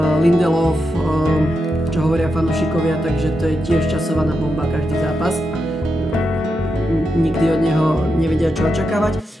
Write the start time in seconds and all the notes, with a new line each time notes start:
Already playing: F#1 F#2 A3 F#4 E5
0.03 A3 C#4 F#4 E5
0.33 F#4
0.64 C#2 A3
0.95 F#1 C#4
1.25 E1 E3 G#3 E4 D#5
1.56 B3
1.72 E1
1.85 F#1 D#4
2.16 E1 G#4
2.48 G3 D#4 E4 D#5
2.54 G#3
2.78 G#4
3.08 B1 B3
3.39 F#1 D#4
3.69 E1 E3 G#3 E4 D#5
4.01 B3
4.15 E1
4.31 F#1 D#4
4.61 E1 G#4
4.91 G#3 D#4 E4 D#5
5.25 G#4
5.53 B1 B3
5.82 E1 D#4
6.13 F#1 F#2 A3 F#4 E5
6.44 A3
6.58 F#1
6.74 G#1 C#4
7.05 F#1 F#4
7.34 A3 C#4 F#4 E5
7.66 F#4
7.96 C#2 A3
8.27 E1 C#4
8.56 F#1 F#2 A3 F#4 D#5
8.65 E5
8.88 A3
9.03 F#1
9.18 G#1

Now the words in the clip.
Lindelof, čo hovoria fanušikovia, takže to je tiež časovaná bomba každý zápas nikdy od neho nevedia čo očakávať.